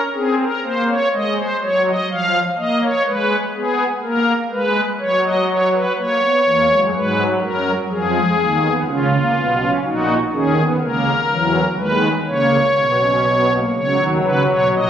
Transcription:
pipe organ
0.14 C4 G#4
0.39 A#4
0.63 A#3 C5
0.88 C#5
1.13 G#3 D#5
1.36 C5
1.62 F#3 C#5
1.86 D#5
2.10 F3 F5
2.57 A#3 D#5
2.82 C#5
3.06 G#3 B4
3.54 B3 G#4
4.03 A#3 A#4
4.51 G#3 B4
5.00 F#3 C#5
5.23 D#5
5.48 C#5
5.72 B4
5.97 A#3 C#5
6.22 B3
6.46 E2 E3 A#3
6.70 F#2 F#3 G#3
6.94 G#2 F#3 G#3 B4
7.41 F#2 F#3 A#4
7.89 F2 F3 G#4
8.14 G#3
8.38 D#2 D#3 A#3
8.62 B3
8.86 C#2 C#3 C#4 F4
9.11 A#3
9.35 B1 B2 B3
9.59 C#4
9.84 A#1 A#2 D#4 F#4
10.33 D#2 D#3 C#4 G#4
10.56 B3
10.80 C#2 C#3 A#3 A#4
11.30 E2 E3 F#3
11.78 D#2 D#3 G#3 B4
12.27 C#2 C#3 A#3 C#5
12.76 B1 B2 B3
13.01 C#4
13.25 B3
13.49 A#3
13.73 C#2 C#3 F#3 C#5
13.97 D#2 D#3
14.22 C#2 C#3 B4
14.47 B1 B2 C#5
14.71 A#1 A#2 D#5

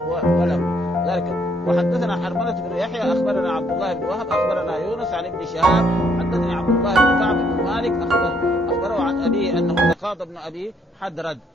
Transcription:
grand piano
Already playing: D#2 A#3 D#4 A#4 D#5 F#5
0.23 F2 C5
0.59 A4
0.95 F5
1.31 A4
1.66 F3 C5
2.01 A4
2.35 F5
2.70 A4
3.02 A3 C4 C5
3.36 A4
3.69 F5
4.02 A4
4.31 C5 D#5 C6 D#6
4.68 A4
5.01 F5
5.33 A4
5.63 A#1 C#5 A#5 C#6
5.98 F2
6.34 F3
6.68 A#3
6.96 C#4 F#5 C#6 F#6
7.28 F4
7.58 A#4
7.86 F4
8.10 A#4 F5 C#6 F6
8.42 F4
8.71 A#4
8.98 C#4
9.25 A#3
9.53 F3
9.77 F2 G#5 G#6

